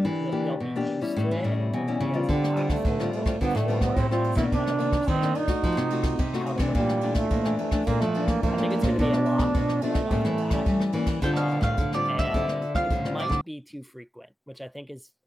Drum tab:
RD |----------------|x-xxx-xxx-xxx-xx|x-xxx-xxx-xxx-xx|x-xxx-xxx-xxx-xx|
HH |----------------|----------------|----------------|----------------|
SD |----------------|-r-r-r-r-r-r-r-r|-r-r-r-r-r-r-r-r|-r-r-r-r-r-r-r-r|
BD |----------------|o--oo--oo--oo--o|o--oo--oo--oo--o|o--oo--oo--oo--o|

RD |x-xxx-xxx-xxx-xx|----------------|
HH |----------------|xxxxxxxxxxx-x-xx|
SD |-r-r-r-r-r-r-r-r|-r-r-r-r-r-r-r-r|
BD |o--oo--oo--oo--o|o--oo--oo--oo--o|